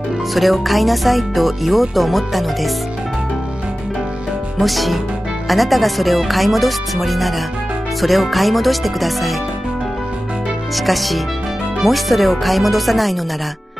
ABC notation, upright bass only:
X:1
M:4/4
L:1/8
Q:1/4=184
K:Am
V:1 name="Upright bass" clef=bass
A,,,3 C,,3 G,,,2- | G,,,3 E,,,2 ^G,,, A,,,2- | A,,,3 C,,3 G,,,2- | G,,,3 E,,,3 A,,,2- |
A,,,3 C,,3 G,,,2- | G,,,3 E,,,2 ^G,,, A,,,2- | A,,,3 C,,3 G,,,2- | G,,,3 E,,,2 ^G,,, A,,,2- |
A,,,3 C,,3 G,,,2- | G,,,3 E,,,2 ^G,,, A,,,2 |]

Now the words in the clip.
それを買いなさいと言おうと思ったのです。もし、あなたがそれを買い戻すつもりなら、それを買い戻してください。しかし、もしそれを買い戻さないのなら、